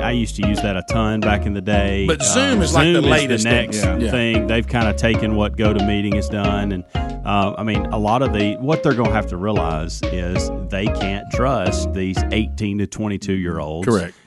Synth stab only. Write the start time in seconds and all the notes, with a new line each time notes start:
Already playing: A#3 C#4 G#4
0.43 A#3 C#4 G#4
1.22 F#3 D#4 F4
1.73 F#3 D#4 F4
2.53 F#3 D#4 F4
3.04 F#3 D#4 F4
3.83 C#4 D#4 F4
4.34 C#4 D#4 F4
5.14 C#4 D#4 F4
5.64 C#4 D#4 F4
6.44 A#3 C4 G#4
6.95 A#3 C4 G#4
7.74 A#3 C4 G#4
8.25 A#3 C4 G#4
9.05 A#3 C#4 G#4
9.56 A#3 C#4 G#4
10.35 A#3 C#4 G#4
10.86 A#3 C#4 G#4
11.66 F#3 D#4 F4
12.17 F#3 D#4 F4